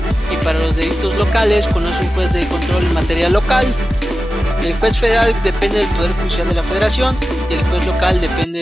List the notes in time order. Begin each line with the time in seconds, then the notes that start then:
Already playing: E1 D4 E4
0.02 F#4
0.11 B1 A3 D4 F#4 B4 D5, kick, closed hi-hat, crash
0.22 D4
0.31 F#4 D5, closed hi-hat
0.42 B1 A3 D4 F#4 B4 D5, snare
0.51 A4, closed hi-hat
0.62 F#4
0.71 kick, closed hi-hat
0.74 closed hi-hat
0.77 closed hi-hat
0.82 A4 B4, snare
0.91 D4, snare, closed hi-hat
1.02 D4
1.11 F#4, closed hi-hat
1.22 B1 A3 D4 F#4 B4 D5
1.31 A4 E5, closed hi-hat
1.42 F#4, snare, closed hi-hat
1.51 F#4 E5, closed hi-hat, open hi-hat
1.58 closed hi-hat
1.62 A4
1.71 C2 A3 C4 E4 G4 B4 E5 F#5, kick, closed hi-hat, crash
1.82 E4
1.91 G4 G5, closed hi-hat
2.02 C2 A3 C4 G4 B4 G5, snare
2.11 A4, closed hi-hat
2.22 G4
2.31 G5, kick, closed hi-hat
2.34 closed hi-hat
2.37 closed hi-hat
2.42 A4, snare
2.51 E4, snare, closed hi-hat
2.62 E4, snare
2.71 C2 A3 C4 G4 B4 F#5, snare, closed hi-hat
2.82 C2 A3 C4 E4 G4 B4 F#5, snare
2.91 E4, snare, closed hi-hat
3.02 A4, kick, snare, closed hi-hat
3.11 E4, closed hi-hat, open hi-hat
3.17 closed hi-hat
3.22 C5, snare
3.31 E1 G3 D4 E4 F#4 A4 D5, kick, closed hi-hat, crash
3.42 D4
3.51 E4 D5, closed hi-hat
3.62 E1 G3 E4 F#4 A4 D5, snare
3.71 F#4, closed hi-hat
3.82 E4
3.91 E4, kick, closed hi-hat
3.94 closed hi-hat
3.97 closed hi-hat
4.02 F#4 B4, snare
4.11 D4, snare, closed hi-hat
4.22 D4
4.31 E4, closed hi-hat
4.42 E1 G3 E4 F#4 A4 D5
4.50 F#4 E5, closed hi-hat
4.62 E4, snare, closed hi-hat
4.71 E4, closed hi-hat, open hi-hat
4.78 closed hi-hat
4.82 F#4 G5
4.91 E1 G3 D4 E4 F#4 A4 E5, kick, closed hi-hat, crash
5.02 D4
5.11 E4 A5, closed hi-hat
5.22 E1 G3 E4 F#4 A4 D5 F#5, snare
5.31 F#4, closed hi-hat
5.42 E4
5.51 E4, closed hi-hat
5.54 closed hi-hat
5.57 closed hi-hat
5.62 F#4 G5, snare
5.71 D4 G5, snare, closed hi-hat
5.82 D4 A5, snare
5.91 E1 G3 E4 F#4 A4 E5 A5, closed hi-hat
6.02 E1 G3 E4 F#4 A4 D5 E5
6.11 F#4, closed hi-hat
6.22 E4, closed hi-hat
6.31 E4, closed hi-hat, open hi-hat
6.38 closed hi-hat
6.42 F#4
6.51 B1 A3 D4 F#4 B4 D5, kick, closed hi-hat, crash
6.62 D4
6.71 F#4 D5, closed hi-hat
6.82 B1 A3 D4 F#4 B4 D5 A5, snare
6.91 A4, closed hi-hat
7.02 F#4
7.11 F#4, kick, closed hi-hat
7.15 closed hi-hat
7.17 closed hi-hat
7.22 A4 B4, snare
7.31 D4, snare, closed hi-hat
7.42 D4
7.51 F#4, closed hi-hat
7.61 B1 A3 D4 F#4 B4 D5 A5
7.71 A4 E5, closed hi-hat
7.82 F#4, snare, closed hi-hat
7.91 F#4 E5, closed hi-hat, open hi-hat
7.97 closed hi-hat
8.02 A4
8.11 C2 A3 C4 E4 G4 B4 E5 F#5, kick, closed hi-hat, crash
8.22 E4
8.31 G4 G5, closed hi-hat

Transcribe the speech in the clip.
Y para los delitos locales, conoce un juez de control en materia local. El juez federal depende del Poder Judicial de la Federación y el juez local depende